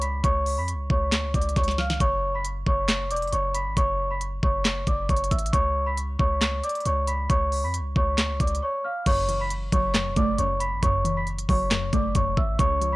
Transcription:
Already playing: 808-style bass C#2
0.01 celesta B5 B6, closed hi-hat
0.24 808-style bass C#2, celesta C#5 C#6, kick, closed hi-hat
0.46 open hi-hat
0.58 808-style bass F2, celesta B5 B6
0.68 closed hi-hat
0.74 808-style bass C#2
0.90 808-style bass C#2, celesta C#5 C#6, kick
1.12 808-style bass D2, snare, clap, closed hi-hat
1.24 808-style bass C#2
1.34 808-style bass C#2, celesta D5 D6, kick, closed hi-hat
1.42 closed hi-hat
1.49 closed hi-hat
1.56 808-style bass C#2, celesta C#5 C#6, kick, snare, closed hi-hat
1.64 closed hi-hat
1.68 snare, closed hi-hat
1.78 celesta F5 F6, snare
1.90 snare
2.00 808-style bass F#1, celesta C#5 C#6, kick, closed hi-hat
2.35 celesta B5 B6
2.45 closed hi-hat
2.66 808-style bass F#1, celesta C#5 C#6, kick
2.88 snare, clap, closed hi-hat
3.11 808-style bass E1, celesta D5 D6, closed hi-hat
3.16 closed hi-hat
3.22 808-style bass F#1, closed hi-hat
3.27 closed hi-hat
3.32 808-style bass F#1, celesta C#5 C#6, closed hi-hat
3.54 celesta B5 B6, closed hi-hat
3.66 808-style bass G#1
3.77 808-style bass F#1, celesta C#5 C#6, kick, closed hi-hat
4.11 celesta B5 B6
4.21 closed hi-hat
4.43 808-style bass F#1, celesta C#5 C#6, kick
4.65 snare, clap, closed hi-hat
4.87 808-style bass F#1, celesta D5 D6, kick, closed hi-hat
5.09 808-style bass F#1, celesta C#5 C#6, kick, closed hi-hat
5.17 closed hi-hat
5.24 closed hi-hat
5.31 808-style bass A1, celesta E5 E6, kick, closed hi-hat
5.39 closed hi-hat
5.46 closed hi-hat
5.53 808-style bass C#2, celesta C#5 C#6, kick, closed hi-hat
5.86 celesta B5 B6
5.98 closed hi-hat
6.19 808-style bass C#2, celesta C#5 C#6, kick
6.41 snare, clap, closed hi-hat
6.64 celesta D5 D6, closed hi-hat
6.69 closed hi-hat
6.75 closed hi-hat
6.80 closed hi-hat
6.86 808-style bass C#2, celesta C#5 C#6, closed hi-hat
7.07 celesta B5 B6, closed hi-hat
7.29 808-style bass C#2, celesta C#5 C#6, kick, closed hi-hat
7.52 open hi-hat
7.63 808-style bass F2, celesta B5 B6
7.74 closed hi-hat
7.80 808-style bass C#2
7.96 808-style bass C#2, celesta C#5 C#6, kick
8.18 808-style bass D2, snare, clap, closed hi-hat
8.30 808-style bass C#2
8.40 808-style bass C#2, celesta D5 D6, kick, closed hi-hat
8.47 closed hi-hat
8.55 closed hi-hat
8.62 celesta C#5 C#6
8.84 celesta F5 F6
9.06 808-style bass F#1, synth pluck F#2, celesta C#5 C#6, kick, closed hi-hat, crash
9.28 synth pluck E3, closed hi-hat
9.41 celesta B5 B6
9.50 closed hi-hat
9.72 808-style bass F#1, synth pluck F#3, celesta C#5 C#6, kick, closed hi-hat
9.94 synth pluck F#2, cross-stick, snare, clap, closed hi-hat
10.06 808-style bass E1
10.16 808-style bass F#1, synth pluck A3, celesta D5 D6, kick, closed hi-hat
10.38 808-style bass F#1, synth pluck F#2, celesta C#5 C#6, closed hi-hat
10.60 celesta B5 B6, closed hi-hat
10.72 808-style bass G#1
10.83 808-style bass F#1, synth pluck F#2, celesta C#5 C#6, kick, closed hi-hat
11.05 synth pluck E3, closed hi-hat
11.16 celesta B5 B6
11.27 closed hi-hat
11.38 closed hi-hat
11.49 808-style bass F#1, synth pluck F#3, celesta C#5 C#6, kick, open hi-hat
11.71 synth pluck F#2, cross-stick, snare, clap, closed hi-hat
11.93 808-style bass F#1, synth pluck A3, celesta D5 D6, kick, closed hi-hat
12.15 808-style bass F#1, synth pluck F#2, celesta C#5 C#6, kick, closed hi-hat
12.37 808-style bass A1, celesta E5 E6, kick
12.59 808-style bass C#2, synth pluck C#3, celesta C#5 C#6, kick, closed hi-hat
12.81 synth pluck F3, closed hi-hat
12.92 celesta B5

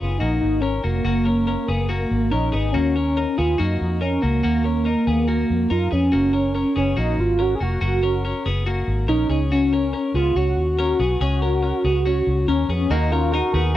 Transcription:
0.00 fingered electric bass F#1, clean electric guitar B3 G#4, soft synth lead F4
0.19 fingered electric bass A#1, clean electric guitar A#3 F#4, soft synth lead D#4
0.41 fingered electric bass G#1, soft synth lead D#4
0.61 soft synth lead C#4, clean electric guitar C#4 A#4
0.84 fingered electric bass F1, clean electric guitar A#3 F#4, soft synth lead A#3
1.05 fingered electric bass F#1, clean electric guitar A#3 F#4
1.25 clean electric guitar C#4 A#4
1.47 clean electric guitar C#4 A#4
1.68 fingered electric bass F#1, clean electric guitar B3 G#4
1.89 clean electric guitar A#3 F#4
2.11 fingered electric bass G#1
2.31 fingered electric bass A#1, clean electric guitar C#4 A#4, soft synth lead D#4
2.52 fingered electric bass G#1, clean electric guitar B3 G#4, soft synth lead D#4
2.72 fingered electric bass D#2, clean electric guitar A#3 F#4, soft synth lead C#4
2.96 clean electric guitar C#4 A#4
3.17 clean electric guitar D#4 A#4
3.38 fingered electric bass D#2, clean electric guitar B3 G#4, soft synth lead F4
3.58 fingered electric bass F#2, clean electric guitar A#3 F#4, soft synth lead D#4
3.81 fingered electric bass F2
4.01 soft synth lead C#4, clean electric guitar D#4 A#4
4.22 fingered electric bass C#2, soft synth lead A#3, clean electric guitar A#3 F#4
4.43 fingered electric bass D#2, clean electric guitar A#3 F#4
4.64 clean electric guitar C#4 A#4
4.85 clean electric guitar D#4 A#4
5.07 fingered electric bass D#2, clean electric guitar B3 G#4
5.28 clean electric guitar A#3 F#4
5.50 fingered electric bass F2
5.70 fingered electric bass F#2, clean electric guitar D#4 A#4, soft synth lead F4
5.91 fingered electric bass F2, clean electric guitar B3 G#4, soft synth lead C#4
6.12 fingered electric bass F#1, clean electric guitar A#3 F#4
6.33 clean electric guitar C#4 A#4
6.55 clean electric guitar C#4 A#4
6.76 fingered electric bass F#1, clean electric guitar B3 G#4, soft synth lead C#4
6.97 fingered electric bass A#1, clean electric guitar A#3 F#4, soft synth lead D#4
7.18 fingered electric bass G#1, soft synth lead F4
7.39 clean electric guitar C#4 A#4, soft synth lead F#4
7.55 soft synth lead G#4
7.60 fingered electric bass F1, clean electric guitar A#3 F#4, soft synth lead F#4
7.81 fingered electric bass F#1, clean electric guitar A#3 F#4
8.03 clean electric guitar C#4 A#4
8.25 clean electric guitar C#4 A#4
8.46 fingered electric bass F#1, clean electric guitar B3 G#4
8.66 clean electric guitar A#3 F#4
8.88 fingered electric bass G#1
9.08 fingered electric bass A#1, clean electric guitar C#4 A#4, soft synth lead D#4
9.29 fingered electric bass C#2, clean electric guitar C#4 G#4, soft synth lead D#4
9.52 soft synth lead C#4, clean electric guitar C#4 F#4
9.73 clean electric guitar C#4 A#4
9.93 clean electric guitar C#4 A#4
10.14 fingered electric bass C#2, clean electric guitar B3 G#4, soft synth lead F4
10.35 fingered electric bass C#2, clean electric guitar C#4 F#4, soft synth lead F#4
10.57 fingered electric bass D#2
10.79 clean electric guitar C#4 A#4
10.99 fingered electric bass B1, clean electric guitar B3 G#4
11.21 fingered electric bass C#2, clean electric guitar C#4 G#4
11.42 clean electric guitar C#4 A#4
11.63 clean electric guitar C#4 A#4
11.84 fingered electric bass C#2, clean electric guitar B3 G#4
12.06 clean electric guitar C#4 F#4
12.27 fingered electric bass C#2
12.48 fingered electric bass D#2, soft synth lead C#4, clean electric guitar C#4 A#4
12.69 fingered electric bass F2, clean electric guitar B3 G#4
12.90 fingered electric bass D#2, clean electric guitar A#3 F#4, upright piano D#4 F#4 A#4, soft synth lead D#4
13.11 clean electric guitar C#4 A#4, upright piano D#4 F#4 A#4, soft synth lead F4
13.32 upright piano D#4 F#4 A#4, clean electric guitar D#4 A#4, soft synth lead F#4
13.53 fingered electric bass D#2, clean electric guitar B3 G#4, upright piano D#4 F#4 A#4

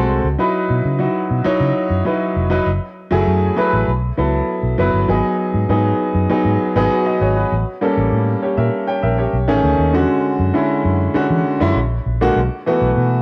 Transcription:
Already playing: grand piano G#3 C4 F#4 A4
0.09 fingered electric bass C2
0.24 fingered electric bass C#2
0.39 grand piano F#3 D#4 E4 B4
0.70 fingered electric bass B2
0.85 fingered electric bass C#3
0.99 grand piano F#3 D#4 E4 F#4
1.31 fingered electric bass B2
1.45 grand piano F#3 D#4 E4 C#5, muted fingered electric bass stroke
1.60 fingered electric bass C#3
1.90 fingered electric bass F#2
2.05 grand piano F#3 D#4 E4 B4
2.36 fingered electric bass F1
2.50 grand piano F#3 D#4 E4 B4
2.66 fingered electric bass F#1
3.11 fingered electric bass F#1, grand piano F#3 A3 E4 G#4
3.27 fingered electric bass F#2
3.57 grand piano F#3 A3 E4 B4
3.73 fingered electric bass A1
3.88 fingered electric bass B1
4.17 fingered electric bass C#2, grand piano F#3 B3 E4 A4
4.63 fingered electric bass B1
4.78 fingered electric bass F#1, grand piano F#3 B3 E4 B4
4.94 fingered electric bass G1
5.08 fingered electric bass G#1, grand piano F#3 B3 D#4 G#4
5.54 fingered electric bass G#2
5.69 fingered electric bass G#2, grand piano F#3 B3 D#4 G#4
6.15 fingered electric bass F#2
6.29 grand piano F#3 B3 D#4 G#4, muted fingered electric bass stroke
6.45 fingered electric bass G#2
6.75 fingered electric bass G#1, grand piano F#3 B3 D#4 G#4
6.91 grand piano F#4 B4
7.06 grand piano G#4 D#5
7.21 fingered electric bass G#1, grand piano G#4 C#5
7.36 grand piano F#4 B4
7.52 fingered electric bass A1
7.81 grand piano G3 A#3 C#4 A4
7.97 fingered electric bass A1
8.12 fingered electric bass A2
8.42 grand piano G4 C#5
8.57 fingered electric bass A#2, grand piano A#4 E5
8.87 grand piano C#5 G5
9.03 fingered electric bass A#1, grand piano A#4 E5
9.18 grand piano G4 C#5
9.33 fingered electric bass B1
9.48 fingered electric bass A1, grand piano D#3 A3 C#4 G#4
9.64 fingered electric bass D2
9.79 fingered electric bass D#2
9.93 fingered electric bass E2, grand piano D3 G#3 C#4 F#4
10.39 fingered electric bass F#2
10.54 grand piano D3 G#3 C#4 E4
10.85 fingered electric bass F#2
11.14 grand piano D3 G#3 C#4 F#4, muted fingered electric bass stroke
11.30 fingered electric bass E3
11.60 fingered electric bass F#2, grand piano D3 G#3 C#4 E4
11.75 fingered electric bass A#1
12.06 fingered electric bass A#1
12.21 grand piano D3 G#3 A#3 F#4
12.36 fingered electric bass B1
12.66 grand piano E3 A3 B3 F#4
12.82 fingered electric bass B1
12.97 fingered electric bass B2

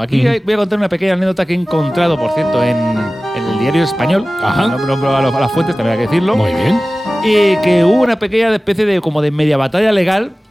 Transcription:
1.67 bandoneon D#4 D#5
1.90 grand piano C2 C3 D#3 G3 C4 G4, bandoneon F4 F5, violin section A#5
2.17 bandoneon D#4 D#5
2.42 grand piano G1 G2 D#3 G3 C4 G4
2.94 grand piano C2 C3 D#3 G3 C4 G4, bandoneon F4 F5
3.23 bandoneon G4 G5
3.45 grand piano G1 G2 D#3 G3 C4 G4
3.80 grand piano D2
3.85 grand piano D#2
3.91 grand piano E2, violin section G5
3.97 grand piano F2 D#3 F3 G#3 C4 F4, bandoneon D#4 D#5, violin section G#5
4.25 bandoneon F4 F5
4.49 grand piano C2 C3 D#3 G#3 C4 F4
4.77 bandoneon G#4 G#5
5.02 grand piano F2 D#3 F3 G#3 C4 F4
5.52 grand piano C2 C3 D#3 G#3 C4 F4
5.79 bandoneon C4 C5
6.03 grand piano G#1 G#2 D#3 G#3 C4 G4, bandoneon D5, violin section A#5
6.07 bandoneon D4
6.31 bandoneon C4 C5
6.53 grand piano D#1 D#2 D#3 G#3 C4 G4
7.05 grand piano G#1 G#2 D#3 G#3 C4 G4, bandoneon D4 D5
7.34 bandoneon D#4 D#5
7.56 grand piano D#1 D#2 D#3 G#3 C4 G4
7.88 grand piano E2
7.95 grand piano F2
8.01 grand piano F#2

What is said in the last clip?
Aquí hay- voy a contar una pequeña anécdota que he encontrado, por cierto, en, en el diario español. Ajá. No nombro a, los- a las fuentes, también hay que decirlo. Muy bien. Y que hubo una pequeña especie de como de media batalla legal.